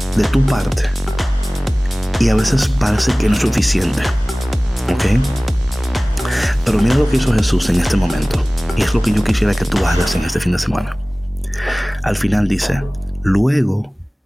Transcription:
0.00 2.60 F#1 medium
0.00 open hi-hat loud
0.00 cabasa medium
0.12 closed hi-hat medium
0.12 cabasa soft
0.24 kick loud
0.24 clap loud
0.24 closed hi-hat medium
0.24 ride medium
0.24 cabasa soft
0.48 cross-stick medium
0.48 open hi-hat loud
0.48 cabasa medium
0.60 closed hi-hat medium
0.60 cabasa soft
0.72 kick loud
0.72 closed hi-hat medium
0.72 ride medium
0.72 cabasa soft
0.84 closed hi-hat soft
0.96 open hi-hat loud
0.96 cabasa medium
1.08 cross-stick medium
1.08 closed hi-hat medium
1.08 cabasa soft
1.19 kick loud
1.19 clap loud
1.19 closed hi-hat medium
1.19 ride medium
1.19 cabasa soft
1.43 open hi-hat loud
1.43 cabasa medium
1.55 closed hi-hat medium
1.55 cabasa soft
1.67 kick loud
1.67 closed hi-hat medium
1.67 ride medium
1.67 cabasa soft
1.91 open hi-hat loud
1.91 cabasa medium
2.03 closed hi-hat soft
2.03 cabasa soft
2.15 kick loud
2.15 clap loud
2.15 closed hi-hat medium
2.15 ride medium
2.15 cabasa soft
2.38 cross-stick medium
2.38 open hi-hat loud
2.38 cabasa medium
2.50 closed hi-hat medium
2.50 cabasa soft
2.62 6.41 B1 medium
2.62 kick loud
2.62 closed hi-hat medium
2.62 ride medium
2.62 cabasa soft
2.86 open hi-hat loud
2.86 cabasa medium
2.98 cross-stick medium
2.98 closed hi-hat medium
2.98 cabasa soft
3.10 kick loud
3.10 clap loud
3.10 closed hi-hat medium
3.10 ride medium
3.10 cabasa soft
3.34 open hi-hat loud
3.34 cabasa medium
3.46 closed hi-hat medium
3.46 cabasa soft
3.58 kick loud
3.58 closed hi-hat medium
3.58 ride medium
3.58 cabasa soft
3.81 open hi-hat loud
3.81 cabasa medium
3.93 closed hi-hat soft
3.93 cabasa soft
4.05 kick loud
4.05 clap loud
4.05 closed hi-hat medium
4.05 ride medium
4.05 cabasa soft
4.29 cross-stick medium
4.29 open hi-hat loud
4.29 cabasa medium
4.41 closed hi-hat soft
4.41 cabasa soft
4.53 kick loud
4.53 closed hi-hat medium
4.53 ride medium
4.53 cabasa soft
4.76 open hi-hat loud
4.76 cabasa medium
4.88 cross-stick medium
4.88 closed hi-hat medium
4.88 cabasa soft
5.00 kick loud
5.00 clap loud
5.00 closed hi-hat medium
5.00 ride medium
5.00 cabasa soft
5.24 open hi-hat loud
5.24 cabasa medium
5.36 closed hi-hat medium
5.36 cabasa medium
5.48 kick loud
5.48 closed hi-hat medium
5.48 ride medium
5.48 cabasa soft
5.72 open hi-hat loud
5.72 cabasa medium
5.84 closed hi-hat medium
5.84 cabasa soft
5.96 kick loud
5.96 clap loud
5.96 closed hi-hat medium
5.96 ride medium
5.96 cabasa soft
6.19 cross-stick medium
6.19 open hi-hat loud
6.19 cabasa medium
6.31 closed hi-hat medium
6.31 cabasa soft
6.43 10.22 E1 loud
6.43 kick loud
6.43 closed hi-hat medium
6.43 ride medium
6.43 cabasa soft
6.67 open hi-hat loud
6.67 cabasa medium
6.79 cross-stick medium
6.79 closed hi-hat medium
6.79 cabasa soft
6.91 kick loud
6.91 clap loud
6.91 closed hi-hat medium
6.91 ride medium
6.91 cabasa soft
7.15 open hi-hat loud
7.15 cabasa medium
7.27 closed hi-hat medium
7.27 cabasa soft
7.38 kick loud
7.38 closed hi-hat medium
7.38 ride medium
7.38 cabasa soft
7.62 open hi-hat loud
7.62 cabasa medium
7.74 closed hi-hat medium
7.74 cabasa soft
7.86 kick loud
7.86 clap loud
7.86 closed hi-hat medium
7.86 ride medium
7.86 cabasa soft
8.10 cross-stick medium
8.10 open hi-hat loud
8.10 cabasa medium
8.22 closed hi-hat medium
8.22 cabasa soft
8.34 kick loud
8.34 closed hi-hat medium
8.34 ride medium
8.34 cabasa soft
8.46 closed hi-hat soft
8.58 open hi-hat loud
8.58 cabasa medium
8.69 cross-stick medium
8.69 closed hi-hat medium
8.69 cabasa soft
8.81 kick loud
8.81 clap loud
8.81 closed hi-hat medium
8.81 ride medium
8.81 cabasa soft
8.93 closed hi-hat soft
9.05 open hi-hat loud
9.05 cabasa medium
9.17 closed hi-hat medium
9.17 cabasa soft
9.29 kick loud
9.29 closed hi-hat medium
9.29 ride medium
9.29 cabasa soft
9.41 closed hi-hat soft
9.53 open hi-hat loud
9.53 cabasa medium
9.65 closed hi-hat medium
9.65 cabasa soft
9.77 kick loud
9.77 clap loud
9.77 closed hi-hat medium
9.77 ride medium
9.77 cabasa soft
10.01 cross-stick medium
10.01 open hi-hat loud
10.01 cabasa medium
10.12 closed hi-hat medium
10.12 cabasa soft
10.24 13.46 F#1 medium
10.72 clap loud
11.67 clap loud
12.62 clap loud

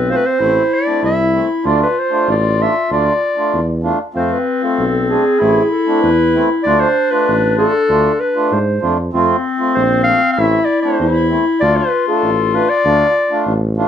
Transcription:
0.00 0.14 B1 medium
0.00 0.42 C4 medium
0.00 0.12 B4 medium
0.09 0.24 A3 medium
0.09 0.24 C4 soft
0.09 0.24 F4 medium
0.09 0.18 C5 loud
0.16 0.28 B4 medium
0.26 0.76 C5 loud
0.40 0.58 A1 medium
0.40 0.63 A3 medium
0.40 0.63 C4 medium
0.40 0.63 E4 medium
0.40 1.02 E4 medium
0.74 1.04 D5 medium
0.86 1.09 A3 medium
0.86 1.10 C4 medium
0.86 1.10 D4 medium
1.02 1.40 C2 medium
1.02 1.67 E4 medium
1.02 1.47 E5 medium
1.33 1.49 A3 medium
1.33 1.49 C4 medium
1.33 1.49 E4 medium
1.64 1.83 D2 medium
1.64 1.88 A3 medium
1.64 1.88 D4 medium
1.64 1.88 F4 medium
1.64 3.84 F4 medium
1.64 1.81 D5 medium
1.83 2.01 B4 medium
1.99 2.29 C5 medium
2.11 2.34 A3 medium
2.11 2.34 D4 soft
2.11 2.34 F4 medium
2.28 2.65 A1 loud
2.28 2.64 D5 medium
2.59 2.74 A3 medium
2.59 2.74 D4 medium
2.59 2.74 F4 medium
2.59 2.92 E5 medium
2.90 3.09 D2 medium
2.90 3.13 A3 medium
2.90 3.13 D4 medium
2.90 3.13 F4 medium
2.90 3.81 D5 medium
3.37 3.60 A3 medium
3.37 3.60 D4 medium
3.37 3.60 F4 medium
3.53 3.90 E2 medium
3.83 3.99 A3 medium
3.83 3.99 D4 medium
3.83 3.99 F4 medium
4.14 4.34 F2 medium
4.14 4.38 A3 medium
4.14 4.38 C4 medium
4.14 5.41 C4 medium
4.14 4.38 F4 medium
4.14 4.34 C5 medium
4.33 4.63 B4 medium
4.62 4.85 A3 medium
4.62 4.85 C4 medium
4.62 4.85 F4 medium
4.62 5.11 A4 medium
4.79 5.16 B1 medium
5.09 5.24 A3 medium
5.09 5.24 C4 medium
5.09 5.25 D4 medium
5.09 5.70 G#4 medium
5.39 5.59 A1 loud
5.39 5.63 A3 medium
5.39 5.63 C4 medium
5.39 5.63 E4 medium
5.39 6.68 E4 loud
5.71 6.03 A4 medium
5.87 6.10 A3 medium
5.87 6.10 C4 medium
5.87 6.10 D4 medium
6.02 6.40 E2 medium
6.02 6.49 B4 medium
6.34 6.49 A3 medium
6.34 6.49 C4 medium
6.34 6.49 E4 medium
6.63 6.84 D2 medium
6.63 6.88 A3 medium
6.63 6.88 D4 medium
6.63 8.83 D4 medium
6.63 6.88 F4 medium
6.63 6.82 D5 medium
6.80 7.12 C5 loud
7.11 7.35 A3 medium
7.11 7.35 D4 medium
7.11 7.35 F4 medium
7.11 7.58 B4 medium
7.28 7.65 A1 medium
7.57 7.73 A3 medium
7.57 7.73 D4 medium
7.57 7.73 F4 medium
7.57 8.21 A4 loud
7.89 8.08 D2 medium
7.89 8.12 A3 medium
7.89 8.12 D4 medium
7.89 8.12 F4 medium
8.20 8.54 B4 medium
8.35 8.59 A3 medium
8.35 8.59 D4 medium
8.35 8.59 F4 medium
8.51 8.79 G#2 medium
8.51 8.99 C5 medium
8.82 9.10 F2 medium
8.82 8.97 A3 medium
8.82 8.97 D4 medium
8.82 8.97 F4 medium
9.13 9.32 F2 medium
9.13 9.36 A3 medium
9.13 9.36 C4 medium
9.13 10.41 C4 medium
9.13 9.37 F4 loud
9.59 9.83 A3 medium
9.59 9.83 C4 medium
9.59 9.83 F4 medium
9.75 10.13 A#1 medium
9.75 10.03 C5 medium
10.04 10.21 A3 medium
10.04 10.21 C4 medium
10.04 10.21 F4 medium
10.04 10.32 F5 loud
10.33 10.60 A3 medium
10.33 10.67 E5 medium
10.37 10.56 A1 medium
10.37 10.60 C4 medium
10.37 10.60 E4 medium
10.37 11.00 E4 medium
10.65 10.81 D5 medium
10.82 11.07 A3 medium
10.82 11.07 C4 medium
10.82 11.07 D4 medium
10.82 11.26 C5 medium
10.99 11.36 E2 medium
10.99 11.64 E4 loud
11.30 11.45 A3 medium
11.30 11.45 C4 medium
11.30 11.45 E4 medium
11.60 11.79 D2 medium
11.60 11.84 A3 medium
11.60 11.84 D4 medium
11.60 11.84 F4 medium
11.60 13.77 F4 loud
11.60 11.78 D5 loud
11.77 12.07 B4 medium
12.08 12.30 A3 medium
12.08 12.30 D4 medium
12.08 12.30 F4 medium
12.08 12.56 A4 medium
12.23 12.60 A1 medium
12.53 12.69 A3 medium
12.53 12.69 D4 medium
12.53 12.69 F4 medium
12.53 12.71 B4 medium
12.69 13.46 D5 loud
12.84 13.03 D2 medium
12.84 13.07 A3 medium
12.84 13.07 D4 medium
12.84 13.07 F4 medium
13.30 13.53 A3 medium
13.30 13.53 D4 medium
13.30 13.53 F4 medium
13.46 13.83 A1 medium
13.77 13.88 A3 medium
13.77 13.88 D4 medium
13.77 13.88 F4 medium

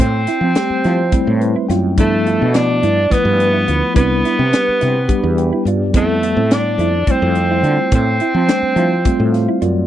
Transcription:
0.00 0.26 A2 medium
0.00 0.22 C4 medium
0.00 1.66 C4 medium
0.00 1.66 C5 medium
0.27 0.39 E4 medium
0.27 snare soft
0.27 closed hi-hat medium
0.41 0.55 F3 medium
0.41 0.65 C4 medium
0.55 1.00 G3 medium
0.55 1.00 A3 soft
0.55 1.00 C4 soft
0.55 1.00 G4 medium
0.55 snare loud
0.55 closed hi-hat medium
0.70 muted fretless electric bass stroke soft
0.84 1.11 F3 medium
0.84 1.08 E4 medium
0.84 snare soft
0.84 closed hi-hat medium
1.12 1.97 G3 medium
1.12 1.98 A3 medium
1.12 1.98 C4 medium
1.12 1.97 E4 medium
1.12 kick loud
1.12 closed hi-hat medium
1.27 1.54 A2 medium
1.39 1.66 B4 medium
1.39 closed hi-hat soft
1.56 1.67 E4 medium
1.69 1.97 F#2 medium
1.69 1.93 F4 medium
1.69 1.95 G5 medium
1.69 snare soft
1.69 closed hi-hat medium
1.97 2.38 G2 medium
1.97 2.44 F3 medium
1.97 2.43 A3 medium
1.97 2.56 A3 medium
1.97 2.43 B3 medium
1.97 2.21 D4 medium
1.97 2.43 E4 medium
1.97 2.52 A4 medium
1.97 kick loud
1.97 closed hi-hat medium
2.26 2.38 F4 medium
2.26 closed hi-hat medium
2.41 2.81 B2 medium
2.41 2.64 D4 medium
2.54 2.98 F3 medium
2.54 2.98 A3 soft
2.54 2.98 B3 medium
2.54 3.13 D4 loud
2.54 2.98 E4 medium
2.54 snare loud
2.54 closed hi-hat medium
2.58 3.14 D5 medium
2.83 3.10 G2 medium
2.83 3.06 E4 medium
2.83 closed hi-hat medium
3.10 3.96 F3 medium
3.10 3.96 A3 medium
3.10 3.93 B3 medium
3.10 3.95 B3 medium
3.10 3.93 E4 medium
3.10 kick medium
3.10 snare soft
3.10 closed hi-hat medium
3.14 3.95 B4 medium
3.25 3.65 G2 medium
3.40 closed hi-hat medium
3.54 3.65 E4 medium
3.68 3.81 D2 medium
3.68 3.91 F4 medium
3.68 closed hi-hat medium
3.94 4.23 C2 medium
3.94 4.41 G3 medium
3.94 4.41 B3 medium
3.94 5.62 B3 loud
3.94 4.19 C4 medium
3.94 4.41 D4 medium
3.94 4.41 E4 medium
3.94 5.62 B4 medium
3.94 kick loud
3.94 closed hi-hat medium
4.25 4.36 E4 medium
4.25 snare soft
4.25 closed hi-hat medium
4.39 4.52 C3 medium
4.39 4.62 C4 medium
4.51 4.96 G3 soft
4.51 4.96 B3 medium
4.51 4.96 D4 medium
4.51 4.96 G4 medium
4.51 snare loud
4.51 closed hi-hat medium
4.68 muted fretless electric bass stroke soft
4.81 5.09 C3 medium
4.81 5.04 E4 medium
4.81 snare soft
4.81 closed hi-hat medium
5.08 5.94 G3 medium
5.08 5.94 B3 medium
5.08 5.94 D4 medium
5.08 5.94 G4 medium
5.08 kick medium
5.08 closed hi-hat medium
5.24 5.50 E2 medium
5.38 5.64 G5 medium
5.38 closed hi-hat medium
5.53 5.64 E4 medium
5.65 5.94 G2 medium
5.65 5.90 F4 medium
5.65 5.93 D5 medium
5.65 closed hi-hat medium
5.94 6.35 F2 medium
5.94 6.40 G3 medium
5.94 6.40 A3 medium
5.94 6.55 A3 loud
5.94 6.40 B3 medium
5.94 6.18 C4 medium
5.94 6.40 E4 medium
5.94 6.49 A4 medium
5.94 kick loud
5.94 closed hi-hat medium
6.23 6.35 E4 medium
6.23 closed hi-hat medium
6.37 6.77 A2 medium
6.37 6.60 C4 medium
6.51 6.95 G3 medium
6.51 6.95 A3 soft
6.51 6.95 B3 soft
6.51 6.95 D4 medium
6.51 7.12 D4 medium
6.51 7.11 D5 medium
6.51 snare loud
6.51 closed hi-hat medium
6.78 7.05 F2 medium
6.78 7.03 E4 medium
6.78 closed hi-hat medium
7.07 7.95 G3 medium
7.07 7.95 A3 medium
7.07 7.95 C4 medium
7.07 7.94 C4 medium
7.07 7.95 E4 medium
7.07 muted fretless electric bass stroke soft
7.07 kick loud
7.07 closed hi-hat medium
7.11 7.94 C5 medium
7.22 7.62 F2 loud
7.35 closed hi-hat medium
7.51 7.62 E4 medium
7.63 7.77 D3 medium
7.63 7.87 F4 medium
7.63 closed hi-hat soft
7.91 8.19 A2 medium
7.91 8.15 C4 medium
7.91 9.59 C4 loud
7.91 kick loud
7.91 closed hi-hat medium
7.96 9.60 C5 medium
8.20 8.33 E4 medium
8.20 closed hi-hat medium
8.34 8.48 F3 medium
8.34 8.58 C4 medium
8.48 8.92 G3 medium
8.48 8.92 A3 medium
8.48 8.92 C4 soft
8.48 8.92 D4 medium
8.48 snare loud
8.48 closed hi-hat medium
8.62 muted fretless electric bass stroke soft
8.76 9.03 F3 medium
8.76 9.00 E4 medium
8.76 closed hi-hat medium
9.05 9.87 G3 medium
9.05 9.87 A3 medium
9.05 9.87 C4 medium
9.05 9.87 F4 medium
9.05 kick loud
9.05 closed hi-hat medium
9.20 9.47 A2 medium
9.33 9.60 F5 medium
9.33 snare soft
9.33 closed hi-hat medium
9.49 9.60 E4 medium
9.62 9.87 F#2 medium
9.62 9.85 F4 medium
9.62 9.87 D5 medium
9.62 closed hi-hat medium

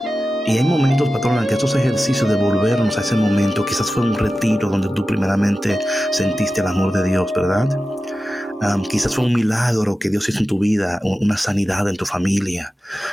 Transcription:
0.03 2.64 A#3 medium
0.03 2.64 C#4 medium
0.03 2.64 D#4 medium
0.03 2.65 F4 medium
0.03 2.64 G4 medium
0.03 0.49 D#5 medium
0.49 0.88 G5 medium
0.91 1.35 F5 medium
1.35 2.24 C#5 medium
2.25 2.70 D#5 medium
2.66 5.65 C4 medium
2.66 5.65 D4 medium
2.66 5.64 G4 medium
2.66 5.65 G#4 medium
2.66 5.65 A#4 medium
2.73 2.85 D#5 medium
2.85 4.61 D5 medium
5.68 9.26 C#4 medium
5.68 9.27 D#4 medium
5.68 9.26 F4 medium
5.68 9.27 G4 medium
5.68 9.28 D#5 medium

